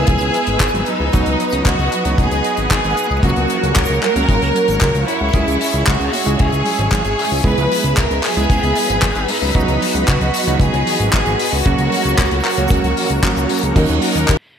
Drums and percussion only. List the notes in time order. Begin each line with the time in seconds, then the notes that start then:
0.07 kick, closed hi-hat
0.21 closed hi-hat
0.34 closed hi-hat
0.47 closed hi-hat
0.60 kick, clap, closed hi-hat
0.75 closed hi-hat
0.86 closed hi-hat
1.13 kick, closed hi-hat
1.26 closed hi-hat
1.40 closed hi-hat
1.52 closed hi-hat
1.65 kick, clap, closed hi-hat
1.79 closed hi-hat
1.92 closed hi-hat
2.05 closed hi-hat
2.18 kick, closed hi-hat
2.31 closed hi-hat
2.44 closed hi-hat
2.57 closed hi-hat
2.71 kick, clap, closed hi-hat
2.84 closed hi-hat
2.97 closed hi-hat
3.23 kick, closed hi-hat
3.36 closed hi-hat
3.50 closed hi-hat
3.63 closed hi-hat
3.76 kick, clap, closed hi-hat
3.89 closed hi-hat
4.02 clap, closed hi-hat
4.16 closed hi-hat
4.29 kick, closed hi-hat
4.42 closed hi-hat
4.56 closed hi-hat
4.68 closed hi-hat
4.81 kick, clap, closed hi-hat
4.95 closed hi-hat
5.08 closed hi-hat
5.33 kick, closed hi-hat
5.48 closed hi-hat
5.61 open hi-hat
5.74 closed hi-hat
5.87 kick, clap, closed hi-hat
6.01 closed hi-hat
6.13 open hi-hat
6.27 closed hi-hat
6.39 kick, closed hi-hat
6.52 closed hi-hat
6.66 open hi-hat
6.79 closed hi-hat
6.92 kick, clap, closed hi-hat
7.05 closed hi-hat
7.19 open hi-hat
7.44 kick, closed hi-hat
7.58 closed hi-hat
7.72 open hi-hat
7.84 closed hi-hat
7.97 kick, clap, closed hi-hat
8.11 closed hi-hat
8.23 clap, open hi-hat
8.37 closed hi-hat
8.50 kick, closed hi-hat
8.63 closed hi-hat
8.75 open hi-hat
8.90 closed hi-hat
9.02 kick, clap, closed hi-hat
9.15 closed hi-hat
9.28 open hi-hat
9.55 kick, closed hi-hat
9.68 closed hi-hat
9.82 open hi-hat
9.95 closed hi-hat
10.08 kick, clap, closed hi-hat
10.21 closed hi-hat
10.34 open hi-hat
10.47 closed hi-hat
10.60 kick, closed hi-hat
10.74 closed hi-hat
10.87 open hi-hat
11.00 closed hi-hat
11.13 kick, clap, closed hi-hat
11.26 closed hi-hat
11.39 open hi-hat
11.66 kick, closed hi-hat
11.78 closed hi-hat
11.92 open hi-hat
12.05 closed hi-hat
12.18 kick, clap, closed hi-hat
12.31 closed hi-hat
12.44 clap, open hi-hat
12.57 closed hi-hat
12.70 kick, closed hi-hat
12.84 closed hi-hat
12.97 open hi-hat
13.10 closed hi-hat
13.23 kick, clap, closed hi-hat
13.36 closed hi-hat
13.49 open hi-hat
13.63 closed hi-hat
13.76 kick, closed hi-hat, crash
13.88 closed hi-hat
14.02 open hi-hat
14.15 closed hi-hat
14.28 kick, clap, closed hi-hat